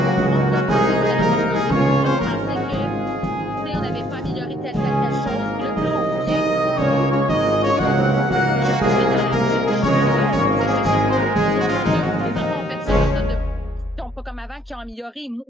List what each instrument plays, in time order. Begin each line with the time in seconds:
Already playing: euphonium F#3, woodwind section F#4, cornet F#4, flute section F#5
0.01 french horn section F#3 A#3 D#4, trombone section A#3
0.17 tuba C#2, trombone section G#3, concert bass drum, snare
0.35 french horn section F#3 A#3 D#4, trombone section A#3, snare
0.50 euphonium F#3, french horn section F#3 A#3 D#4, trombone section C#4, woodwind section F#4, cornet F#4, flute section F#5, snare
0.67 tuba C2, euphonium G#3, trombone section D#4, woodwind section G#4, cornet G#4, flute section G#5, concert bass drum, snare, crash
0.87 french horn section D#3 G#3 D#4
1.01 french horn section D#3 G#3 D#4, euphonium G#3, woodwind section G#4, cornet G#4, flute section G#5, snare
1.19 tuba C2, euphonium A#3, woodwind section A#4, cornet A#4, flute section A#5, concert bass drum, snare
1.37 french horn section D#3 G#3 D#4
1.53 french horn section D#3 G#3 D#4, euphonium G#3, woodwind section G#4, cornet G#4, flute section G#5, snare
1.69 tuba C#2, euphonium C#4, trombone section F4, cornet C#5, woodwind section C#5, flute section C#6, concert bass drum, snare
1.87 french horn section F3 G#3 C#4
2.03 french horn section F3 G#3 C#4, euphonium C4, cornet C5, woodwind section C5, flute section C6
2.19 tuba G#1, euphonium A#3, cornet A#4, woodwind section A#4, flute section A#5, concert bass drum, snare
2.24 trombone section C#4
2.38 french horn section F3 G#3 C#4, snare
2.45 euphonium G#3, woodwind section G#4, cornet G#4, flute section G#5
2.54 french horn section F3 G#3 C#4, euphonium F#3, cornet F#4, woodwind section F#4, flute section F#5, snare
2.71 tuba G#1, euphonium G#3, trombone section F4, cornet G#4, woodwind section G#4, flute section G#5, concert bass drum, snare, crash
2.89 french horn section F3 G#3 C#4
3.06 french horn section F3 G#3 C#4, snare
3.23 tuba G#1, trombone section D#4, concert bass drum, snare
3.39 french horn section F3 G#3 C#4
3.56 french horn section F3 G#3 C#4, trombone section D#4, snare
3.73 tuba G#1, trombone section F4, concert bass drum, snare
3.91 french horn section D#3 G#3 C4
4.08 french horn section D#3 G#3 C4, trombone section D#4
4.24 tuba D#2, concert bass drum, snare
4.28 trombone section F#4
4.41 french horn section D#3 G#3 C4
4.58 french horn section D#3 G#3 C4
4.73 tuba C#2, euphonium G#3, trombone section C#4, cornet G#4, woodwind section G#4, flute section G#5, concert bass drum, snare, crash
4.91 french horn section F3 G#3 C#4
5.08 french horn section F3 G#3 C#4, euphonium G#3, woodwind section G#4, cornet G#4, flute section G#5, snare
5.24 tuba G#1, euphonium A#3, trombone section A#3, woodwind section A#4, cornet A#4, flute section A#5, concert bass drum, snare
5.44 french horn section F3 G#3 C#4
5.59 french horn section F3 G#3 C#4, euphonium G#3, cornet G#4, woodwind section G#4, flute section G#5, snare
5.75 tuba C2, trombone section G#3, euphonium D#4, cornet D#5, woodwind section D#5, flute section D#6, concert bass drum, snare
5.94 french horn section F#3 G#3 D#4, trombone section A#3
6.11 french horn section F#3 G#3 D#4, trombone section C4
6.27 tuba C2, trombone section G#3, euphonium D#4, woodwind section D#5, cornet D#5, flute section D#6, concert bass drum, snare
6.45 french horn section F#3 G#3 D#4, trombone section A#3, snare
6.62 french horn section F#3 G#3 D#4, trombone section C4, snare
6.77 tuba C#2, trombone section A#3, euphonium C#4, cornet C#5, woodwind section C#5, flute section C#6, concert bass drum, snare, crash
6.96 french horn section F3 G#3 F4
7.10 french horn section F3 G#3 F4, euphonium C#4, cornet C#5, woodwind section C#5, flute section C#6, snare
7.29 tuba G#1, trombone section G#3, euphonium D#4, woodwind section D#5, cornet D#5, flute section D#6, concert bass drum, snare
7.46 french horn section F3 G#3 F4
7.62 french horn section F3 G#3 F4, euphonium C#4, woodwind section C#5, cornet C#5, flute section C#6, snare
7.79 tuba C#2, trombone section A#3, euphonium F#4, woodwind section F#5, cornet F#5, flute section F#6, concert bass drum, snare
7.95 french horn section F#3 A#3 D#4, trombone section C4
8.12 french horn section F#3 A#3 D#4, trombone section C#4
8.30 tuba C#2, trombone section A#3, euphonium F#4, woodwind section F#5, cornet F#5, flute section F#6, concert bass drum, snare
8.48 french horn section F#3 A#3 D#4, snare
8.62 french horn section F#3 A#3 D#4, euphonium F#3, cornet F#4, woodwind section F#4, flute section F#5, snare
8.79 tuba C2, euphonium G#3, woodwind section G#4, cornet G#4, flute section G#5, concert bass drum, snare, crash
8.98 french horn section D#3 G#3 D#4
9.14 french horn section D#3 G#3 D#4, euphonium G#3, woodwind section G#4, cornet G#4, flute section G#5, snare
9.31 tuba C2, euphonium A#3, woodwind section A#4, cornet A#4, flute section A#5, concert bass drum, snare
9.50 french horn section D#3 G#3 D#4
9.65 french horn section D#3 G#3 D#4, euphonium G#3, woodwind section G#4, cornet G#4, flute section G#5, snare
9.81 tuba C#2, euphonium C#4, woodwind section C#5, cornet C#5, flute section C#6, concert bass drum, snare
9.85 trombone section G#3
10.01 french horn section F3 G#3 C#4
10.07 euphonium A#3, cornet A#4, woodwind section A#4, flute section A#5
10.16 french horn section F3 G#3 C#4, euphonium G#3, woodwind section G#4, cornet G#4, flute section G#5
10.32 tuba G#1, euphonium C#4, woodwind section C#5, cornet C#5, flute section C#6, concert bass drum, snare
10.37 trombone section A#3
10.51 french horn section F3 G#3 C#4, snare
10.58 euphonium A#3, woodwind section A#4, cornet A#4, flute section A#5
10.66 french horn section F3 G#3 C#4, euphonium G#3, woodwind section G#4, cornet G#4, flute section G#5, snare
10.84 tuba G#1, euphonium G#3, trombone section G#3, woodwind section G#4, cornet G#4, flute section G#5, concert bass drum, snare, crash
11.03 french horn section F3 G#3 C#4
11.09 euphonium C4, woodwind section C5, cornet C5, flute section C6
11.17 french horn section F3 G#3 C#4, euphonium A#3, cornet A#4, woodwind section A#4, flute section A#5, snare
11.34 tuba G#1, euphonium G#3, woodwind section G#4, cornet G#4, flute section G#5, concert bass drum, snare
11.54 french horn section F3 G#3 C#4
11.60 euphonium F#3, woodwind section F#4, cornet F#4, flute section F#5
11.68 euphonium F3, french horn section F3 G#3 C#4, woodwind section F4, cornet F4, flute section F5, snare
11.84 tuba G#1, euphonium D#3, cornet D#4, woodwind section D#4, flute section D#5, concert bass drum, snare
12.02 french horn section F#3 G#3 C4, euphonium F#3, cornet F#4, woodwind section F#4, flute section F#5
12.19 euphonium F3, french horn section F#3 G#3 C4, cornet F4, woodwind section F4, flute section F5
12.34 tuba D#2, euphonium D#3, trombone section C4, cornet D#4, woodwind section D#4, flute section D#5, concert bass drum, snare
12.53 french horn section F#3 G#3 C4
12.70 french horn section F#3 G#3 C4
12.86 tuba C#2, french horn section F3 G#3 C#4, trombone section F3 C#4, cornet C#4, euphonium C#4, woodwind section C#5, flute section C#5, concert bass drum, snare, crash